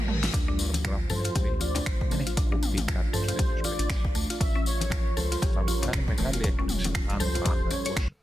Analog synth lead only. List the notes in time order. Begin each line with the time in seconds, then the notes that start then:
1.11 C5
1.36 C5
1.61 D5
1.76 D5
1.87 C5
3.14 C5
3.39 C5
3.64 D5
4.42 E5
4.67 C#5
5.17 C5
5.42 C#5
7.20 C5
7.71 C#5